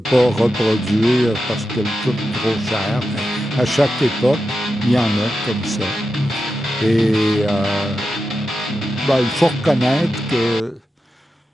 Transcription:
X:1
M:4/4
L:1/8
Q:1/4=181
K:C#m
V:1 name="Distorted electric guitar" clef=bass
[C,,G,,C,] [C,,G,,] [C,,G,,] [G,,D,G,] [C,,G,,] [C,,G,,] [D,,^A,,D,] [C,,G,,] | [C,,G,,C,] [C,,G,,] [C,,G,,] [G,,D,G,] [C,,G,,] [C,,G,,] [D,,^A,,D,] [C,,G,,] | [C,,G,,C,] [C,,G,,] [C,,G,,] [G,,D,G,] [C,,G,,] [C,,G,,] [E,,B,,E,]2 | [C,,G,,C,] [C,,G,,] [C,,G,,] [G,,D,G,] [C,,G,,] [C,,G,,] [E,,B,,E,]2 |
[C,,G,,C,] [C,,G,,] [C,,G,,] [G,,D,G,] [C,,G,,] [C,,G,,] [D,,^A,,D,] [C,,G,,] | [C,,G,,C,] [C,,G,,] [C,,G,,] [G,,D,G,] [C,,G,,] [C,,G,,] [D,,^A,,D,] [C,,G,,] | [C,,G,,C,] [C,,G,,] [C,,G,,] [G,,D,G,] [C,,G,,] [C,,G,,] [E,,B,,E,]2 | [C,,G,,C,] [C,,G,,] [C,,G,,] [G,,D,G,] [C,,G,,] [C,,G,,] [E,,B,,E,]2 |]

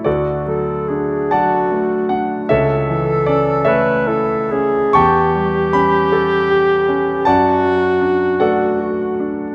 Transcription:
X:1
M:6/8
L:1/8
Q:3/8=51
K:A
V:1 name="Alto saxophone"
F A G F2 z | A3 B A G | [K:D] G6 | F4- F z |]
V:2 name="Grand piano"
[FAd]3 [dfa]2 f | [Ace]2 d [Ace]3 | [K:D] [gac']2 b4 | [dfa]3 [Adf] z2 |]
V:3 name="Grand piano"
D,, F, D F, A, D | C,, E, C A, E C | [K:D] E,, G, C A G C | F,, F, D A, F D |]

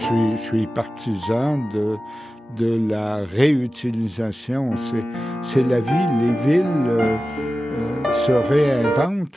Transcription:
X:1
M:4/4
L:1/16
Q:1/4=52
K:Bb
V:1 name="Grand piano"
a4 b8 z4 | z4 g4 f4 d3 B |]
V:2 name="Grand piano"
[B,,B,DF]16 | (3B,,2 F,2 B,2 (3F2 D2 F,2 (3D,,2 D,2 B,2 (3F2 D2 D,2 |]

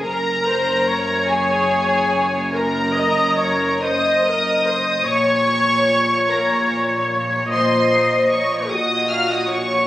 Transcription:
X:1
M:6/8
L:1/16
Q:3/8=49
K:Bbm
V:1 name="Violin section"
b6 a6 | b6 e'6 | d'6 b2 z4 | c'4 d'2 e'2 f' e' d'2 |]
V:2 name="Violin section"
B6 A6 | B6 e6 | d6 B2 z4 | c4 d2 e2 f e d2 |]
V:3 name="Viola section"
B2 c2 d8 | B2 e2 d2 c2 B2 c2 | d12 | e6 G6 |]
V:4 name="Cello section" clef=bass
G,,12- | G,,12 | B,,12 | B,,6 B,,6 |]
V:5 name="Double bass section" clef=bass
G,,,12- | G,,,12 | B,,,12 | B,,,6 B,,,6 |]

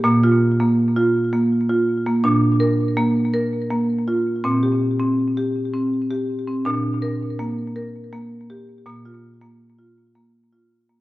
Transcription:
X:1
M:3/4
L:1/16
Q:1/4=82
K:Bb
V:1 name="Marimba"
B, F2 B,2 F2 B,2 F2 B, | D2 B2 B,2 B2 B,2 F2 | C G2 C2 G2 C2 G2 C | D2 B2 B,2 B2 B,2 G2 |
B, F2 B,2 F2 B,2 F2 B, |]
V:2 name="Marimba" clef=bass
B,,12 | B,,12 | B,,12 | B,,12 |
B,,12 |]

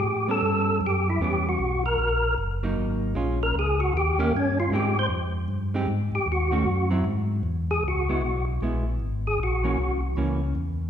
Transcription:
X:1
M:4/4
L:1/8
Q:"Swing" 1/4=154
K:Dblyd
V:1 name="Tonewheel organ"
G =A3 G =E G _G- | _G ^A3 z4 | z B A _G =G B, D F | G c z4 z G |
_G3 z4 ^G | _G3 z4 A | _G3 z4 z |]
V:2 name="Hollow-body jazz guitar"
z [G,=B,^C]3 z2 [G,B,C] z | z4 z [^F,^A,^D]3 | [A,DF] z4 [E,B,DG] z2 | [A,CEG] z4 [A,CEG] z2 |
z [E,=A,D_G] z [_G,C_F] z4 | z [A,_C_F] z2 [A,CF] z3 | z [_F,B,D] z2 [F,B,D] z3 |]
V:3 name="Tonewheel organ" clef=bass
=A,,2 G,,2 _G,,2 =E,,2 | =B,,,2 ^A,,,2 ^F,,,2 _A,,,2 | B,,,2 D,,2 E,,2 G,,2 | A,,2 F,,2 G,,2 A,, A,, |
E,,2 _G,,2 ^G,,2 =E,,2 | D,,2 _C,,2 B,,,2 A,,,2 | B,,,2 C,,2 D,,2 _F,,2 |]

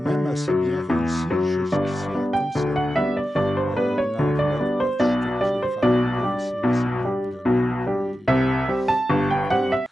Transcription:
X:1
M:2/4
L:1/16
Q:1/4=73
K:G
V:1 name="Upright piano"
[Ad]4 z4 | d3 g2 f e d | d c B ^c2 d2 =c | d2 d c d4- |
d6 z2 | e3 a2 g f e |]
V:2 name="Upright piano" clef=bass
[D,F]2 [F,,F,]2 [E,,E,]2 [F,,F,]2 | [G,,,G,,]2 [G,B,D]2 [D,,D,]2 [G,B,D]2 | [G,,,G,,]2 [G,B,D]2 [D,,D,]2 [G,B,D]2 | [B,,,B,,]2 [G,DG]2 [B,,,B,,]2 [G,DG]2 |
[B,,,B,,]2 [G,DG]2 [B,,,B,,]2 [G,DG]2 | [C,,C,]2 [G,CG]2 [G,,,G,,]2 [G,CG]2 |]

